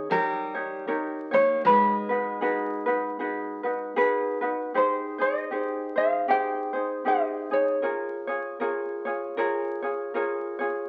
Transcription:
Already playing: ukulele G#4 C#5
0.10 steel-string acoustic guitar G3, ukulele D#4 G4 A#4 C#5
0.55 ukulele D#4 G4 C#5
0.87 ukulele D#4 G4 A#4 C#5
1.31 steel-string acoustic guitar A#3, ukulele D#4 G4 C#5
1.65 steel-string acoustic guitar G#3, ukulele D#4 F#4 G#4 B4
2.09 ukulele D#4 F#4 B4
2.41 ukulele D#4 F#4 G#4 B4
2.86 ukulele D#4 F#4 B4
3.19 ukulele D#4 F#4 G#4 B4
3.63 ukulele D#4 F#4 B4
3.96 ukulele D#4 F#4 G#4 B4
4.41 ukulele D#4 F#4 B4
4.74 ukulele D#4 G4 G#4 C5
5.18 ukulele D#4 G#4 C5 D#5
5.51 ukulele D#4 G4 G#4 C5
5.96 ukulele D#4 G#4 C5 F5
6.28 ukulele D#4 G4 G#4 C5 G5
6.73 ukulele D#4 G#4 C5
7.05 ukulele D#4 G4 G#4 C5 D#5
7.51 ukulele D#4 G#4 C#5
7.82 ukulele F4 G#4 A#4 C#5
8.27 ukulele F4 G#4 C#5
8.60 ukulele F4 G#4 A#4 C#5
9.05 ukulele F4 G#4 C#5
9.37 ukulele F4 G#4 A#4 C#5
9.82 ukulele F4 G#4 C#5
10.14 ukulele F4 G#4 A#4 C#5
10.59 ukulele F4 G#4 C#5

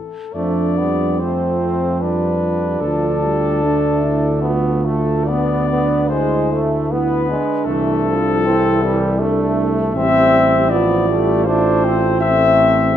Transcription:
Already playing: flugelhorn A4
0.34 tuba F2, trombone section F3, trombone A3, french horn section D4, flugelhorn D5
0.78 trombone section G3, trombone B3
1.20 trombone section A3, trombone C4, french horn section F4, flugelhorn C5
2.00 trombone section G3, trombone D4, flugelhorn B4
2.81 tuba D2, trombone section F3, french horn section F4, flugelhorn A4
3.23 trombone section G3
3.62 trombone section A3, french horn section D4
4.02 french horn section E4
4.42 trombone B3, french horn section F4
4.83 trombone A3, flugelhorn A4
5.25 trombone B3, french horn section D4, flugelhorn D5
5.29 trombone section B3
5.70 trombone B3, trombone section B3
6.09 trombone section G#3, trombone G#3, french horn section E4, flugelhorn C5
6.52 trombone section A3, trombone A3
6.89 trombone section B3, trombone B3, french horn section E4, flugelhorn B4
7.29 trombone G#3, french horn section D4
7.65 tuba C2, trombone section E3, trombone A3, flugelhorn A4
8.07 trombone section F3
8.43 trombone section E3, trombone C4, french horn section E4
8.82 trombone G3, french horn section E4
9.20 trombone A3, trombone section A3, french horn section D4
9.94 tuba A1, trombone section G3, french horn section C4, trombone C4, flugelhorn E5
10.70 trombone section F3, trombone B3, french horn section F4, flugelhorn D5
11.08 trombone section G3, trombone A3
11.44 trombone section A3, trombone D4, french horn section F4, flugelhorn C5
11.84 trombone C4
12.21 trombone section A3, french horn section C4, flugelhorn E5

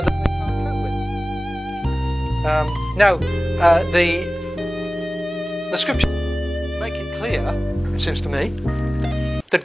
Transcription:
Already playing: tine electric piano D#3 D#4 F4 G4 D5
0.02 fingered electric bass F1, lead electric guitar G5
0.46 fingered electric bass G1, tine electric piano G3 D4 F4 A#4, lead electric guitar G5
1.82 fingered electric bass C2, tine electric piano C3 C4 E4 A#4, lead electric guitar A#5
2.30 fingered electric bass A#1
2.68 lead electric guitar B5
2.76 lead electric guitar C6
3.19 fingered electric bass F1, tine electric piano F3 D#4 G4 G#4, lead electric guitar C5
4.55 fingered electric bass G1, tine electric piano F3 D#4 G4 G#4, lead electric guitar D#5
5.48 fingered electric bass C2
5.92 fingered electric bass D2, tine electric piano D3 C4 F4 G4, lead electric guitar D5
6.02 tine electric piano G#4
7.29 fingered electric bass G1, tine electric piano G3 D4 F4 B4
7.76 fingered electric bass F1
8.64 fingered electric bass C2, tine electric piano C3 A#3 D#4 D#5
9.05 lead electric guitar F5
9.12 lead electric guitar D#5

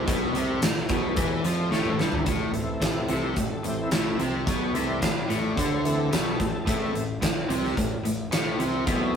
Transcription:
Already playing: tonewheel organ E4 A4 C5
0.07 fingered electric bass B1, overdriven electric guitar B2, kick, closed hi-hat
0.34 fingered electric bass C2, overdriven electric guitar C3, closed hi-hat
0.61 fingered electric bass A1, overdriven electric guitar A2, snare, closed hi-hat, tambourine
0.77 snare
0.89 fingered electric bass B1, overdriven electric guitar B2, kick, closed hi-hat
1.16 fingered electric bass E2, overdriven electric guitar E3, kick, closed hi-hat
1.43 fingered electric bass F2, overdriven electric guitar F3, closed hi-hat
1.70 fingered electric bass A1, overdriven electric guitar A2, snare
1.85 mid tom
1.98 fingered electric bass G1, overdriven electric guitar G2, snare
2.12 floor tom
2.26 fingered electric bass A1, overdriven electric guitar A2, kick, closed hi-hat
2.53 fingered electric bass A1, overdriven electric guitar A2, tonewheel organ E3 A3 C4, closed hi-hat
2.81 fingered electric bass A1, overdriven electric guitar A2, kick, snare, closed hi-hat, tambourine
3.08 fingered electric bass C2, overdriven electric guitar C3, closed hi-hat
3.13 tonewheel organ A4
3.28 tonewheel organ G4
3.36 fingered electric bass A1, overdriven electric guitar A2, kick, closed hi-hat
3.42 tonewheel organ E4
3.52 tonewheel organ A4
3.64 fingered electric bass A1, overdriven electric guitar A2, tonewheel organ E3 A3 C4 G4, closed hi-hat
3.82 tonewheel organ E4
3.91 fingered electric bass A1, overdriven electric guitar A2, tonewheel organ D#4 E4, snare, closed hi-hat, tambourine
4.19 fingered electric bass C2, overdriven electric guitar C3, closed hi-hat
4.47 fingered electric bass B1, overdriven electric guitar B2, kick, closed hi-hat
4.73 fingered electric bass C2, overdriven electric guitar C3, tonewheel organ E3 A3 C4 D5, closed hi-hat
4.89 tonewheel organ D5
5.02 fingered electric bass A1, overdriven electric guitar A2, kick, snare, closed hi-hat, tambourine
5.29 fingered electric bass A1, overdriven electric guitar A2, closed hi-hat
5.57 fingered electric bass D2, overdriven electric guitar D3, kick, closed hi-hat
5.72 tonewheel organ C5
5.85 tonewheel organ E3 A3 C4 A4, closed hi-hat
6.12 fingered electric bass B1, overdriven electric guitar B2, snare, closed hi-hat, tambourine
6.40 fingered electric bass A1, overdriven electric guitar A2, kick, closed hi-hat
6.67 fingered electric bass A1, overdriven electric guitar A2, tonewheel organ E3 A3 C4, kick, closed hi-hat
6.94 fingered electric bass A1, overdriven electric guitar A2, closed hi-hat
7.22 fingered electric bass A1, overdriven electric guitar A2, kick, snare, closed hi-hat, tambourine
7.49 fingered electric bass C2, overdriven electric guitar C3, closed hi-hat
7.65 snare
7.77 fingered electric bass A1, overdriven electric guitar A2, kick, closed hi-hat
8.03 fingered electric bass A1, overdriven electric guitar A2, closed hi-hat
8.32 fingered electric bass A1, overdriven electric guitar A2, snare, closed hi-hat, tambourine
8.59 fingered electric bass C2, overdriven electric guitar C3, closed hi-hat
8.87 fingered electric bass B1, overdriven electric guitar B2, tonewheel organ E3 A3 C4, kick, closed hi-hat

